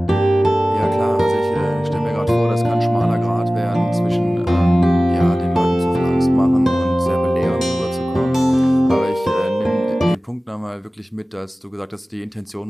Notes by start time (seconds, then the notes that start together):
0.08 G2 G3 A#3 D4 G4
0.45 A4
0.82 G3 A#3
1.19 A#4
1.56 D3
1.93 D4
2.27 A#2 F4
2.65 D4
3.01 F3
3.74 F3 D4
4.11 F4
4.47 F2 F3 C4 F4
4.82 G4
5.21 F3
5.56 A4
5.95 C3 G4
6.66 F2 C5
7.06 G4
7.43 F3 A#3
7.61 C4
7.79 G4
8.15 C3 G4
8.34 A4
8.53 G4
8.89 G3 A#4
9.26 C5
9.65 A#3 D4
10.01 F3 D5